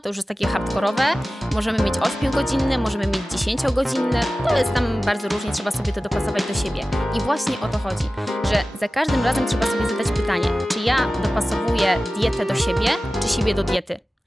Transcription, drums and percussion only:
0.43 kick loud
0.43 closed hi-hat medium
0.70 closed hi-hat medium
0.87 closed hi-hat soft
0.98 snare loud
0.98 clap medium
0.98 closed hi-hat medium
1.25 snare medium
1.25 closed hi-hat medium
1.41 closed hi-hat medium
1.51 kick medium
1.51 closed hi-hat medium
1.78 kick loud
1.78 closed hi-hat medium
1.95 closed hi-hat soft
2.05 snare loud
2.05 clap medium
2.05 closed hi-hat medium
2.22 kick medium
2.32 closed hi-hat medium
2.49 closed hi-hat soft
2.59 kick loud
2.59 closed hi-hat medium
2.86 closed hi-hat medium
3.03 kick medium
3.03 closed hi-hat medium
3.14 snare loud
3.14 clap medium
3.14 closed hi-hat medium
3.41 kick medium
3.41 closed hi-hat medium
3.58 closed hi-hat medium
3.68 kick loud
3.68 closed hi-hat medium
3.95 closed hi-hat medium
4.12 kick medium
4.12 closed hi-hat soft
4.22 snare loud
4.22 clap loud
4.22 closed hi-hat medium
4.49 closed hi-hat medium
4.66 closed hi-hat soft
4.76 kick loud
4.76 closed hi-hat medium
5.03 closed hi-hat medium
5.20 closed hi-hat medium
5.30 snare loud
5.30 clap medium
5.30 closed hi-hat medium
5.57 snare medium
5.57 closed hi-hat medium
5.74 closed hi-hat medium
5.85 kick loud
5.85 closed hi-hat medium
6.12 kick medium
6.12 closed hi-hat medium
6.28 closed hi-hat soft
6.39 snare loud
6.39 clap medium
6.39 closed hi-hat medium
6.55 kick medium
6.66 closed hi-hat medium
6.82 closed hi-hat soft
6.93 kick loud
6.93 closed hi-hat medium
7.20 closed hi-hat medium
7.37 closed hi-hat soft
7.47 snare loud
7.47 clap medium
7.47 closed hi-hat medium
7.73 kick medium
7.73 closed hi-hat medium
7.90 closed hi-hat medium
8.00 kick loud
8.00 closed hi-hat medium
8.27 closed hi-hat medium
8.44 kick medium
8.44 closed hi-hat soft
8.54 kick loud
8.54 snare medium
9.08 kick loud
9.08 closed hi-hat medium
9.08 crash medium
9.35 closed hi-hat medium
9.52 kick loud
9.52 closed hi-hat soft
9.62 snare loud
9.62 clap medium
9.62 closed hi-hat medium
9.89 closed hi-hat medium
10.05 kick medium
10.05 closed hi-hat medium
10.16 kick loud
10.16 closed hi-hat medium
10.43 kick loud
10.43 closed hi-hat medium
10.60 closed hi-hat soft
10.70 snare loud
10.70 clap medium
10.70 closed hi-hat medium
10.87 kick medium
10.98 closed hi-hat medium
11.14 closed hi-hat soft
11.25 kick loud
11.25 closed hi-hat medium
11.51 closed hi-hat medium
11.68 kick medium
11.68 closed hi-hat soft
11.79 snare loud
11.79 clap medium
11.79 closed hi-hat medium
12.06 closed hi-hat medium
12.22 kick medium
12.22 closed hi-hat medium
12.33 closed hi-hat medium
12.60 kick loud
12.60 closed hi-hat medium
12.76 kick medium
12.76 closed hi-hat soft
12.86 snare loud
12.86 clap medium
12.86 closed hi-hat medium
13.14 closed hi-hat medium
13.30 closed hi-hat soft
13.41 kick loud
13.41 closed hi-hat medium
13.68 closed hi-hat medium

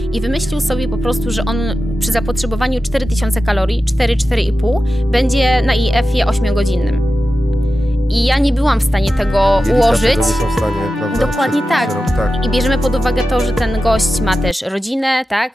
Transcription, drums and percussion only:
9.07 kick loud
9.07 cabasa medium
9.65 cabasa soft
9.82 cabasa medium
10.02 cabasa soft
10.40 cabasa soft
10.57 kick loud
10.57 cross-stick medium
10.57 cabasa medium
11.15 cabasa soft
11.32 cabasa medium
11.52 cabasa soft
11.90 cabasa soft
12.07 kick loud
12.07 cabasa medium
12.65 cabasa soft
12.82 cabasa medium
13.02 cabasa soft
13.39 cabasa soft
13.57 kick loud
13.57 cross-stick medium
13.57 cabasa medium
14.15 cabasa soft
14.32 cabasa medium

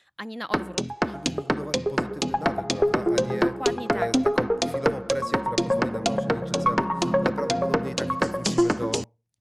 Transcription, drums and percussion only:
0.54 kick loud
0.78 closed hi-hat medium
1.02 kick loud
1.26 closed hi-hat medium
1.50 kick loud
1.74 closed hi-hat medium
1.98 kick loud
2.22 closed hi-hat medium
2.46 kick loud
2.70 closed hi-hat loud
2.94 kick loud
3.18 closed hi-hat medium
3.42 kick loud
3.66 closed hi-hat medium
3.90 kick loud
4.14 closed hi-hat loud
4.38 kick loud
4.62 closed hi-hat loud
4.86 kick loud
5.10 closed hi-hat loud
5.34 kick loud
5.58 closed hi-hat loud
5.82 kick loud
6.06 closed hi-hat loud
6.30 kick loud
6.54 closed hi-hat loud
6.78 kick loud
7.02 closed hi-hat loud
7.26 kick loud
7.50 closed hi-hat loud
7.74 kick loud
7.98 closed hi-hat loud
8.22 kick loud
8.22 shaker soft
8.45 closed hi-hat medium
8.45 shaker medium
8.58 shaker medium
8.70 kick loud
8.70 shaker soft
8.94 closed hi-hat medium
8.94 shaker medium

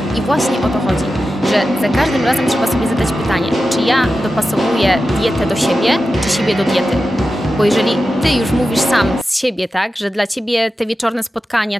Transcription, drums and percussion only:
0.10 kick medium
0.37 snare loud
0.37 open hi-hat medium
0.63 kick medium
0.89 kick loud
0.89 open hi-hat medium
1.16 kick medium
1.42 snare loud
1.42 open hi-hat medium
1.94 kick loud
1.94 crash loud
2.46 snare loud
2.46 open hi-hat medium
2.72 kick medium
2.98 kick loud
2.98 open hi-hat medium
3.25 kick medium
3.51 snare loud
3.51 open hi-hat medium
4.03 kick loud
4.03 open hi-hat medium
4.56 snare loud
4.56 open hi-hat medium
4.82 kick medium
5.09 kick loud
5.09 open hi-hat medium
5.35 kick medium
5.61 snare loud
5.61 open hi-hat medium
6.14 kick loud
6.14 crash loud
6.66 snare loud
6.66 open hi-hat medium
6.93 kick medium
7.18 kick loud
7.18 open hi-hat medium
7.45 kick medium
7.70 snare loud
7.70 open hi-hat medium
8.23 kick loud
8.23 open hi-hat medium
8.49 kick medium
8.75 snare loud
8.75 open hi-hat medium
9.02 kick medium

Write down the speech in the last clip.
I właśnie o to chodzi, że za każdym razem trzeba sobie zadać pytanie, czy ja dopasowuję dietę do siebie, czy siebie do diety. Bo jeżeli ty już mówisz sam z siebie, tak, że dla ciebie te wieczorne spotkania,